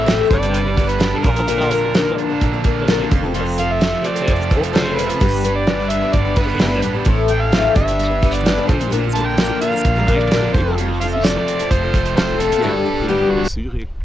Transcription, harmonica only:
0.00 0.30 E5 loud
0.30 0.89 D5 loud
0.88 1.17 B4 medium
1.15 1.24 A4 soft
1.23 2.17 A#4 medium
3.59 3.73 F5 loud
3.71 4.07 E5 loud
4.06 4.52 D5 medium
4.73 4.82 F4 medium
4.73 4.80 A4 medium
4.73 4.96 C5 medium
4.95 5.54 B4 medium
5.55 5.91 D5 medium
5.90 6.15 E5 loud
6.13 6.39 D5 loud
6.38 6.61 B4 medium
6.62 6.71 E4 medium
6.62 6.70 G4 medium
6.62 6.94 B4 medium
7.30 7.42 G5 loud
7.40 7.75 F5 loud
7.76 8.35 E5 loud
8.34 8.67 D5 medium
8.67 8.75 F4 soft
8.67 8.76 A4 soft
8.67 8.90 C5 medium
9.14 9.28 A5 loud
9.26 9.61 G5 loud
9.61 10.20 F5 loud
10.18 10.52 D5 medium
10.53 10.75 C5 medium
11.01 11.06 F5 loud
11.13 11.26 E5 loud
11.24 11.73 D5 medium
11.71 12.15 C5 loud
12.16 12.23 F4 medium
12.16 12.24 A4 medium
12.16 12.42 C5 loud
12.40 12.62 A4 medium
12.63 12.71 E4 medium
12.63 12.72 F#4 medium
12.63 13.09 A4 loud
13.07 13.32 G4 medium
13.30 13.48 F#4 medium

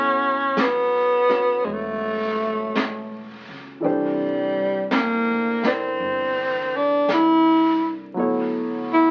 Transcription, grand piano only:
0.00 3.83 F#3 soft
0.00 3.84 B3 soft
0.00 3.84 E4 soft
0.00 3.80 A4 soft
0.00 1.30 C#5 medium
1.29 3.83 C#4 soft
1.29 3.83 F#4 soft
1.29 3.84 B4 soft
1.29 3.85 C#5 soft
3.80 8.15 E3 soft
3.80 8.16 D4 soft
3.80 8.17 G4 soft
3.80 8.16 A4 soft
3.85 8.18 C5 medium
5.63 8.16 C4 soft
5.63 8.16 E4 soft
5.63 8.17 A#4 soft
5.63 8.18 D5 soft
8.14 9.11 F#3 soft
8.14 9.11 B3 soft
8.14 9.11 E4 soft
8.18 9.11 A4 soft
8.18 9.11 C#5 medium

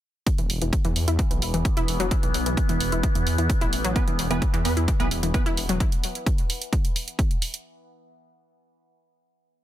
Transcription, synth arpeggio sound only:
0.38 0.44 E3 medium
0.62 0.70 E3 medium
0.85 0.93 E3 loud
1.08 1.13 E4 medium
1.31 1.39 E3 medium
1.54 1.57 E3 medium
1.77 1.80 E4 loud
2.00 2.06 F#3 loud
2.23 2.29 E3 medium
2.46 2.55 E3 medium
2.69 2.78 E3 loud
2.92 2.98 E4 medium
3.15 3.24 E3 medium
3.38 3.42 E3 medium
3.61 3.65 E4 loud
3.84 3.90 F#3 loud
4.08 4.13 E3 medium
4.31 4.39 E3 medium
4.54 4.62 E3 loud
4.77 4.82 E4 medium
5.00 5.08 E3 medium
5.23 5.26 E3 medium
5.46 5.49 E4 loud
5.69 5.75 F#3 loud

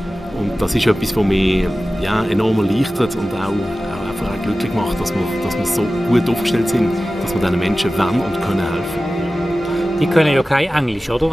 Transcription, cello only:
0.00 0.32 A3 medium
0.30 1.20 A#3 medium
1.21 2.53 A#3 medium
3.04 3.95 A3 medium
3.94 4.87 A#3 medium
4.85 5.79 C4 loud
5.77 6.23 A#3 medium
6.22 6.70 A3 medium
6.68 8.07 G3 medium
8.06 8.55 F3 medium
8.53 9.95 D#3 medium

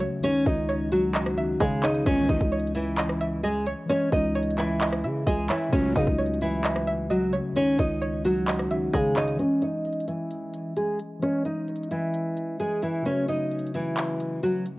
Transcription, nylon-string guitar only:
0.23 0.44 C#4 loud
0.23 0.45 C#5 medium
0.46 0.89 D#4 medium
0.46 0.90 D#5 medium
0.92 1.57 F#3 medium
0.92 1.57 F#4 medium
1.60 1.82 G#3 medium
1.60 1.81 G#4 medium
1.84 2.04 D#4 medium
1.84 2.05 D#5 medium
2.06 2.27 C#4 loud
2.06 2.28 C#5 medium
2.29 2.72 D#4 medium
2.29 2.72 D#5 medium
2.75 3.40 E3 medium
2.75 3.40 E4 medium
3.43 3.65 G#3 medium
3.43 3.65 G#4 medium
3.89 4.10 C#4 loud
3.89 4.11 C#5 medium
4.12 4.55 D#4 medium
4.12 4.56 D#5 medium
4.58 5.23 E3 medium
4.58 5.23 E4 medium
5.27 5.48 G#3 medium
5.27 5.48 G#4 medium
5.50 5.71 E3 medium
5.50 5.71 E4 medium
5.73 5.94 C#4 loud
5.73 5.94 C#5 medium
5.95 6.39 D#4 medium
5.95 6.39 D#5 medium
6.42 7.07 E3 medium
6.42 7.06 E4 medium
7.10 7.32 F#3 medium
7.10 7.31 F#4 medium
7.56 7.77 C#4 loud
7.56 7.78 C#5 medium
7.79 8.22 D#4 medium
7.79 8.22 D#5 medium
8.25 8.90 F#3 medium
8.25 8.89 F#4 medium
8.93 9.15 G#3 medium
8.93 9.14 G#4 medium
9.16 9.37 D#4 medium
9.16 9.38 D#5 medium
9.39 9.60 C#4 loud
9.39 9.61 C#5 medium
9.62 10.05 D#4 medium
9.62 10.05 D#5 medium
10.08 10.73 E3 medium
10.08 10.73 E4 medium
10.77 10.98 G#3 medium
10.77 10.98 G#4 medium
11.22 11.43 C#4 loud
11.22 11.44 C#5 medium
11.45 11.88 D#4 medium
11.45 11.89 D#5 medium
11.91 12.56 E3 medium
11.91 12.56 E4 medium
12.60 12.81 G#3 medium
12.60 12.81 G#4 medium
12.83 13.04 E3 medium
12.83 13.04 E4 medium
13.06 13.27 C#4 loud
13.06 13.27 C#5 medium
13.28 13.71 D#4 medium
13.28 13.72 D#5 medium
13.75 14.40 E3 medium
13.75 14.39 E4 medium
14.43 14.64 F#3 medium
14.43 14.64 F#4 medium

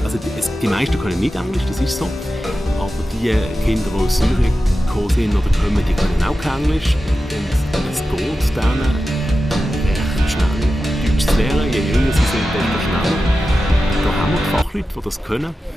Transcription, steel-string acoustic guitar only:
0.00 0.21 D3 medium
0.00 0.21 F#3 medium
0.00 0.22 A3 soft
0.00 0.22 D4 medium
0.00 0.23 E4 medium
0.22 0.43 D3 medium
0.22 0.43 F#3 medium
0.22 0.43 A3 medium
0.22 0.43 D4 medium
0.22 0.43 E4 medium
0.43 0.65 E3 medium
0.43 0.65 B3 medium
0.43 0.66 E4 medium
0.43 0.67 G4 medium
0.66 0.89 E3 medium
0.66 0.89 B3 medium
0.66 0.88 E4 medium
0.66 0.87 G4 medium
0.88 1.09 E3 medium
0.88 1.10 B3 medium
0.88 1.11 E4 medium
0.88 1.12 G4 medium
1.11 1.54 E3 medium
1.11 1.34 B3 medium
1.11 1.33 E4 medium
1.11 1.32 G4 medium
1.33 1.55 B3 soft
1.33 1.55 E4 medium
1.33 1.54 G4 medium
1.56 1.99 C3 medium
1.56 1.99 G3 medium
1.56 1.79 C4 medium
1.56 1.78 D4 medium
1.56 1.77 G4 medium
1.78 2.00 C4 medium
1.78 2.01 D4 medium
1.78 2.01 G4 medium
2.01 2.43 C3 medium
2.01 2.43 G3 medium
2.01 2.23 C4 medium
2.01 2.22 D4 medium
2.01 2.21 G4 medium
2.22 2.44 C4 medium
2.22 2.43 D4 medium
2.22 2.43 G4 medium
2.44 2.68 G3 medium
2.44 2.67 A3 medium
2.44 2.66 D4 medium
2.44 2.65 G4 medium
2.66 2.87 G3 medium
2.66 2.88 A3 medium
2.66 2.89 D4 medium
2.66 2.89 G4 medium
2.88 3.31 G3 medium
2.88 3.12 A3 medium
2.88 3.11 D4 medium
2.88 3.09 G4 medium
3.11 3.32 A3 soft
3.11 3.32 D4 medium
3.11 3.31 G4 medium
3.33 3.75 D3 medium
3.33 3.76 F#3 medium
3.33 3.55 A3 medium
3.33 3.54 D4 medium
3.33 3.53 E4 medium
3.54 3.76 A3 medium
3.54 3.76 D4 medium
3.54 3.77 E4 medium
3.76 3.97 D3 medium
3.76 3.98 F#3 medium
3.76 3.98 A3 medium
3.76 3.98 D4 medium
3.76 3.98 E4 medium
3.99 4.43 B2 medium
3.99 4.20 F#3 medium
3.99 4.20 B3 medium
3.99 4.21 D#4 medium
3.99 4.22 F#4 medium
4.21 4.43 F#3 medium
4.21 4.42 B3 medium
4.21 4.42 D#4 medium
4.21 4.42 F#4 medium
4.43 4.88 B2 medium
4.43 4.63 F#3 medium
4.43 4.64 B3 medium
4.43 4.65 D#4 medium
4.43 4.66 F#4 medium
4.65 5.08 F#3 medium
4.65 4.87 B3 medium
4.65 4.86 D#4 medium
4.65 4.85 F#4 medium
4.86 5.08 B3 soft
4.86 5.08 D#4 medium
4.86 5.07 F#4 medium
5.09 6.20 A2 medium
5.31 5.74 D3 medium
5.53 6.42 D4 medium
5.75 6.84 D3 medium
5.98 6.64 A3 medium
6.20 6.86 E4 medium
6.42 7.29 D4 medium
6.64 7.74 A3 medium
6.86 7.07 D3 medium
7.08 7.51 D3 medium
7.29 8.18 D4 medium
7.52 8.62 D3 medium
7.74 8.40 A3 medium
7.96 9.72 F#4 medium
8.18 9.07 D4 medium
8.40 9.51 A3 medium
8.62 8.83 D3 medium
8.85 9.28 D3 medium
9.07 9.94 D4 medium
9.29 10.38 D3 medium
9.51 10.16 A3 medium
9.73 10.83 F#4 medium
9.95 10.83 D4 medium
10.17 11.27 A3 medium
10.39 10.60 D3 medium
10.61 11.05 D3 medium
10.84 11.71 D4 medium
11.06 12.16 D3 medium
11.28 11.93 A3 medium
11.50 12.16 F#4 medium
11.72 12.16 D4 medium
11.94 12.16 A3 medium

